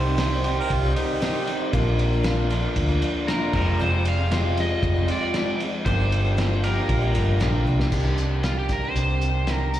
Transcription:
Already playing: picked electric bass C2, clean electric guitar C3 D#3 G3 C4 G4, tonewheel organ C4 D#4 G4 C5, harmonica C5
0.05 steel-string acoustic guitar C4 D#4 G4
0.17 steel-string acoustic guitar C3 D#3 C4 D#4 G4, snare, ride
0.44 clean electric guitar C3 G3, steel-string acoustic guitar D#3 C4 D#4 G4, ride
0.59 harmonica A#4
0.70 picked electric bass C2, harmonica F4, kick, ride
0.83 steel-string acoustic guitar C4 D#4 G4
0.96 steel-string acoustic guitar D#3 C4 D#4 G4, harmonica D#4, ride
1.21 steel-string acoustic guitar C3 D#3 C4 D#4 G4, clean electric guitar G3, snare, ride
1.47 steel-string acoustic guitar D#3 C4 D#4 G4, ride
1.72 picked electric bass A#1, steel-string acoustic guitar A#2 F3 A#3 D4 F4, clean electric guitar D3, tonewheel organ A#3 D4 F4 A#4, kick, ride
1.85 steel-string acoustic guitar A#3 D4 F4
1.99 ride
2.13 steel-string acoustic guitar A#3 D4 F4
2.23 steel-string acoustic guitar A#2 F3 A#3 D4 F4, snare, ride
2.37 steel-string acoustic guitar A#3 D4 F4
2.50 clean electric guitar A#2 D3, steel-string acoustic guitar F3 A#3 D4 F4, ride
2.76 picked electric bass D2, kick, ride
2.89 steel-string acoustic guitar A#3 D4 F4
3.02 steel-string acoustic guitar F3 A#3 D4 F4, ride
3.28 steel-string acoustic guitar A#2 F3 A#3 D4 F4, clean electric guitar D3, electric slide guitar A#4, snare, ride
3.52 picked electric bass F1, clean electric guitar F2 C3, steel-string acoustic guitar F3, tonewheel organ G#3 C4 F4 G#4, kick, crash
3.56 steel-string acoustic guitar G#3 C4 F4, electric slide guitar A#4
3.79 picked electric bass F1, steel-string acoustic guitar F2 C3 F3 G#3 C4 F4, electric slide guitar C5
3.92 steel-string acoustic guitar F3 G#3 C4 F4
4.05 electric slide guitar F5, ride
4.18 steel-string acoustic guitar F3 G#3 C4 F4
4.31 steel-string acoustic guitar F2 C3 F3 G#3 C4 F4, snare, ride
4.57 steel-string acoustic guitar F3 G#3 C4 F4, electric slide guitar D#5, ride
4.83 picked electric bass F1, kick, ride
4.95 steel-string acoustic guitar F3 G#3 C4 F4
5.08 clean electric guitar F2 C3, steel-string acoustic guitar F3 G#3 C4 F4, electric slide guitar D5, ride
5.34 steel-string acoustic guitar F2 C3 F3 G#3 C4 F4, snare, ride
5.60 steel-string acoustic guitar F3 G#3 C4 F4, ride
5.84 picked electric bass G1, steel-string acoustic guitar G2 D3 F3 A#3 D4 G4, tonewheel organ A#3 D4 F4 G4, electric slide guitar C5, kick, ride
5.99 steel-string acoustic guitar F3 A#3 D4 G4
6.12 ride
6.25 steel-string acoustic guitar F3 A#3 D4 G4
6.37 steel-string acoustic guitar G2 D3 F3 A#3 D4 G4, snare, ride
6.64 clean electric guitar G2 D3, steel-string acoustic guitar F3 A#3 D4 G4, electric slide guitar A#4, ride
6.89 picked electric bass A#1, kick, ride
7.02 steel-string acoustic guitar F3 A#3 D4 G4
7.13 picked electric bass G1, steel-string acoustic guitar F3 A#3 D4 G4, ride
7.39 picked electric bass A#1, steel-string acoustic guitar G2 D3 F3 A#3 D4 G4, snare, ride
7.66 picked electric bass C2, steel-string acoustic guitar F3 A#3 D4 G4, high tom
7.80 snare
7.92 picked electric bass C2, steel-string acoustic guitar C3 D#3 C4 D4 G4, clean electric guitar G3, kick, crash
8.16 steel-string acoustic guitar D#3 C4 D4 G4, closed hi-hat
8.44 electric slide guitar F4, snare, closed hi-hat
8.59 electric slide guitar G4
8.69 steel-string acoustic guitar D#3 C4 D4 G4, kick, closed hi-hat
8.73 electric slide guitar A#4
8.82 steel-string acoustic guitar C4 D4 G4, electric slide guitar C5
8.94 picked electric bass C2, clean electric guitar C3 D#3 G3 D4 G4, closed hi-hat
9.09 steel-string acoustic guitar C4 D4 G4
9.21 steel-string acoustic guitar D#3 C4 D4, closed hi-hat
9.26 steel-string acoustic guitar G4
9.47 steel-string acoustic guitar C3 D#3 C4 D4 G4, snare, closed hi-hat
9.53 electric slide guitar A#4
9.73 steel-string acoustic guitar D#3 C4 D4 G4, closed hi-hat

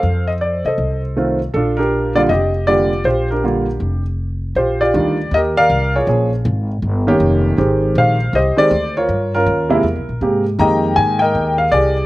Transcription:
Already playing: grand piano A4 C5 F5
0.03 upright bass F2
0.27 grand piano D#5
0.41 grand piano D5
0.65 upright bass C3, grand piano A4 C5 D#5
0.78 upright bass C2
1.16 grand piano D#3 A3 C4 F4
1.54 upright bass A#1, grand piano D4 F4 A4
1.77 grand piano D4 G4 A#4
2.15 grand piano D3 G3 A#3 F4 D5
2.29 upright bass F1, grand piano G4 D#5
2.67 grand piano D3 G3 A#3 F4 G4 D5
3.04 upright bass A#1, grand piano F4 G4 C5
3.30 grand piano D4 G4 A#4
3.43 grand piano D3 G3 A#3 F4
3.80 upright bass F1
4.55 upright bass A#1, grand piano F4 G4 C5
4.81 grand piano F4 G4 D5
4.94 upright bass D2, grand piano D#3 G3 D4 F4
5.31 upright bass D#2, grand piano G4 A#4 D#5
5.57 grand piano A#4 D5 F5
5.70 upright bass C2
5.96 grand piano F4 G#4 C#5
6.07 upright bass A#1, grand piano F3 A#3 C#4 G#4
6.45 upright bass G#1
6.82 upright bass G1
7.07 grand piano D#3 A#3 C#4 G4
7.20 upright bass F1
7.57 upright bass G#1, grand piano D#3 G#3 C4 G4
7.95 upright bass A#1, grand piano C5 F5
8.33 upright bass C2, grand piano G4 C5 D#5
8.57 grand piano D#3 G#3 C4 G4 D5, muted upright bass stroke
8.71 upright bass D2
8.97 grand piano F4 A#4 C#5
9.09 upright bass G2
9.34 grand piano C#4 F4 A#4
9.46 upright bass D#2
9.69 grand piano C3 G#3 A#3 E4
9.83 upright bass E2
9.96 upright bass C2
10.09 upright bass A#1
10.21 upright bass G#2, grand piano C3 G#3 A#3 G4
10.59 upright bass F2, grand piano D#3 G#3 A#3 G4 D#5 G5 A#5
10.96 upright bass G#2, grand piano G#5
11.19 grand piano A#4 D#5 G5
11.35 upright bass D#2
11.58 grand piano F5
11.72 upright bass C2, grand piano G4 G#4 D5

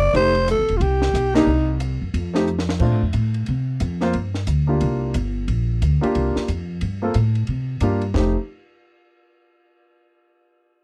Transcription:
Already playing: upright bass F#1, alto saxophone D5
0.13 upright bass F1, grand piano A3 C4 D#4 G4, alto saxophone C5, ride
0.35 ride
0.48 alto saxophone A4, hi-hat pedal, ride
0.59 upright bass G1
0.68 upright bass E1, ride
0.77 upright bass C2, alto saxophone F4, ride
0.81 alto saxophone G4
1.02 snare
1.14 upright bass B1, cross-stick, hi-hat pedal, ride
1.34 grand piano A#3 D4 D#4 G4, alto saxophone D#4, snare, ride
1.47 upright bass C2
1.80 hi-hat pedal, ride
2.01 upright bass F#2
2.14 upright bass F2, ride
2.33 grand piano A3 C4 D#4 G4, snare
2.47 hi-hat pedal
2.59 snare
2.69 snare
2.79 upright bass A#2, grand piano A3 C4 D4 F4, kick, crash
2.92 upright bass A2
3.02 upright bass F2
3.13 upright bass A2, hi-hat pedal, ride
3.34 ride
3.46 upright bass C3, ride
3.80 upright bass F2, hi-hat pedal, ride
4.01 grand piano A#3 C4 F4 C5, snare
4.13 upright bass G2, ride
4.34 snare
4.47 upright bass D2, hi-hat pedal, ride
4.67 grand piano A#3 D4 F4 G4
4.81 upright bass C2, ride
5.14 upright bass G1, hi-hat pedal, ride
5.48 upright bass A#1, ride
5.82 upright bass D2, hi-hat pedal, ride
6.01 grand piano A#3 D4 F4 G4, muted upright bass stroke, ride
6.15 upright bass C2, ride
6.36 muted upright bass stroke, snare
6.48 upright bass F2, hi-hat pedal, ride
6.81 upright bass G2, ride
7.02 grand piano A#3 C4 F4 A4
7.14 upright bass A2, hi-hat pedal, ride
7.35 ride
7.47 upright bass C3, ride
7.80 upright bass G2, grand piano A#3 D4 F4 G4, hi-hat pedal, ride
8.01 ride
8.14 upright bass F1, grand piano A3 C4 D#4 G4, kick, snare

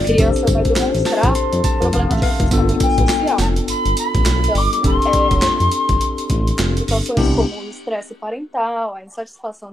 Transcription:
Already playing: tine electric piano B3 D4 F4 A4, ocarina D5
0.07 analog synth bass G1, closed hi-hat
0.18 analog synth bass F1, tine electric piano C4 D4 G4 A4, ocarina C5, kick, closed hi-hat, tambourine
0.36 closed hi-hat
0.47 analog synth bass G1, kick, closed hi-hat, tambourine
0.65 kick, closed hi-hat
0.76 analog synth bass A1, snare, clap, closed hi-hat, tambourine
0.94 analog synth bass A1, closed hi-hat
1.05 tine electric piano A5, snare, open hi-hat, tambourine
1.23 analog synth bass A1, kick, closed hi-hat
1.35 tine electric piano C6, closed hi-hat
1.53 analog synth bass F2, closed hi-hat
1.64 tine electric piano A5, kick, closed hi-hat, tambourine
1.81 analog synth bass F2, closed hi-hat
1.93 analog synth bass F1, tine electric piano F5, kick, closed hi-hat
2.11 analog synth bass A1, tine electric piano E5, kick, closed hi-hat
2.22 tine electric piano F5, kick, open hi-hat
2.40 analog synth bass F1, kick, closed hi-hat
2.51 analog synth bass G1, tine electric piano B3 D4 F4 A4, kick, closed hi-hat, tambourine
2.69 closed hi-hat
2.80 ocarina G5, kick, closed hi-hat, tambourine
2.98 analog synth bass A1, kick, closed hi-hat
3.09 snare, clap, closed hi-hat, tambourine
3.27 closed hi-hat
3.38 analog synth bass F1, ocarina A5, snare, closed hi-hat, tambourine
3.56 closed hi-hat
3.68 analog synth bass G1, ocarina B5, closed hi-hat, tambourine
3.85 analog synth bass G1, closed hi-hat
3.97 ocarina B5, closed hi-hat, tambourine
4.15 analog synth bass A1, kick, closed hi-hat
4.25 analog synth bass B1, snare, clap, closed hi-hat, tambourine
4.44 closed hi-hat
4.55 analog synth bass G1, ocarina D6, open hi-hat
4.73 closed hi-hat
4.83 analog synth bass F1, tine electric piano C4 D4 G4 A4, ocarina C6, kick, closed hi-hat
5.02 closed hi-hat
5.13 kick, closed hi-hat
5.31 analog synth bass F1, kick, closed hi-hat
5.42 analog synth bass F2, snare, clap, closed hi-hat
5.60 analog synth bass F2, closed hi-hat
5.72 closed hi-hat
5.89 analog synth bass G1, kick, closed hi-hat
6.01 closed hi-hat
6.18 closed hi-hat
6.30 analog synth bass A1, kick, closed hi-hat
6.47 closed hi-hat
6.58 analog synth bass F1, snare, clap, closed hi-hat
6.77 closed hi-hat
6.88 analog synth bass G1, open hi-hat
7.06 closed hi-hat
7.17 analog synth bass C2, tine electric piano B3 D4 E4 G4, kick, crash

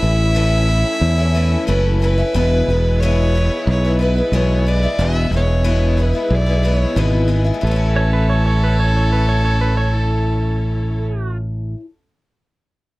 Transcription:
Already playing: string section C#4 E4 A4, fiddle E5
0.02 fingered electric bass A1, twelve-string acoustic guitar E3 A3 C#4 E4
0.35 twelve-string acoustic guitar A2 E3 A3 C#4 E4
0.68 twelve-string acoustic guitar E3 A3 C#4 E4
1.01 fingered electric bass E2
1.18 twelve-string acoustic guitar A3 C#4 E4
1.34 twelve-string acoustic guitar E3 A3 C#4 E4
1.67 fingered electric bass F#1, twelve-string acoustic guitar A2 E3 A3 C#4 E4, fiddle B4
2.02 twelve-string acoustic guitar E3 A3 C#4 E4, fiddle B4
2.18 twelve-string acoustic guitar A3 C#4 E4
2.33 fingered electric bass E1, twelve-string acoustic guitar E2 B2 E3 G#3 B3 E4, string section B3 E4 G#4 B4
2.68 fingered electric bass E1, twelve-string acoustic guitar E3 G#3 B3 E4
3.01 twelve-string acoustic guitar E2 B2 E3 G#3 B3 E4, fiddle C#5
3.35 twelve-string acoustic guitar E3 G#3 B3 E4
3.67 fingered electric bass B1, fiddle C#5
3.85 twelve-string acoustic guitar E3 G#3 B3 E4
3.99 twelve-string acoustic guitar E3 G#3 B3 E4, fiddle B4
4.16 twelve-string acoustic guitar E3 G#3 B3 E4
4.32 fingered electric bass B1, twelve-string acoustic guitar E2 B2 E3 G#3 B3 E4, fiddle C#5
4.66 twelve-string acoustic guitar E3 G#3 B3 E4, fiddle D5
4.83 twelve-string acoustic guitar E3 G#3 B3 E4
4.98 fingered electric bass E1, twelve-string acoustic guitar E2 B2 E3 G#3 B3 E4, string section B3 E4 G#4
5.03 fiddle E5
5.31 fingered electric bass E1, twelve-string acoustic guitar E3 G#3 B3 E4
5.36 fiddle C#5
5.64 twelve-string acoustic guitar E2 B2 E3 G#3 B3 E4
5.97 twelve-string acoustic guitar E3 G#3 B3 E4
6.02 fiddle B4
6.13 twelve-string acoustic guitar E3 G#3 B3 E4
6.30 fingered electric bass B1
6.34 fiddle D5
6.46 twelve-string acoustic guitar E3 G#3 B3 E4
6.63 twelve-string acoustic guitar E3 G#3 B3 E4, fiddle C#5
6.96 fingered electric bass G#1, twelve-string acoustic guitar E2 B2 E3 G#3 B3 E4, fiddle B4
7.28 twelve-string acoustic guitar E3 G#3 B3 E4
7.44 twelve-string acoustic guitar E3 G#3 B3 E4
7.54 twelve-string acoustic guitar A2
7.61 fingered electric bass A1, twelve-string acoustic guitar E3, string section C#4 E4 A4 C#5, fiddle A4
7.67 twelve-string acoustic guitar A3
7.71 twelve-string acoustic guitar C#4
7.76 twelve-string acoustic guitar E4
7.96 pedal steel guitar C#5
8.13 pedal steel guitar B4
8.30 pedal steel guitar C#5
8.46 pedal steel guitar C#5
8.63 pedal steel guitar B4
8.80 pedal steel guitar C#5
8.97 pedal steel guitar C#5
9.12 pedal steel guitar B4
9.29 pedal steel guitar C#5
9.45 pedal steel guitar C#5
9.61 pedal steel guitar B4
9.77 pedal steel guitar C#5
9.94 pedal steel guitar A4

